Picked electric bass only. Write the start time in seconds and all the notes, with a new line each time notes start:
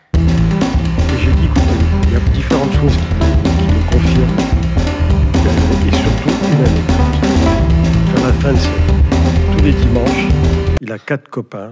0.14 E1
0.38 A1
0.98 E1
1.09 muted picked electric bass stroke
1.22 E1
1.32 D2
1.56 E2
1.79 E1
2.03 E1
2.27 A1
2.87 E1
3.10 E1
3.21 D2
3.45 E2
3.68 E1
3.93 E1
4.15 A1
4.76 E1
4.87 muted picked electric bass stroke
5.00 E1
5.10 D2
5.34 E2
5.57 E1
5.81 E1
6.04 A1
6.65 E1
6.88 E1
6.99 D2
7.36 E2
7.46 G1
7.59 D2
7.70 E1
7.94 A1
8.54 E1
8.65 muted picked electric bass stroke
8.78 E1
8.89 D2
9.12 E2
9.35 E1
9.59 E1
9.82 A1
10.43 E1
10.66 E1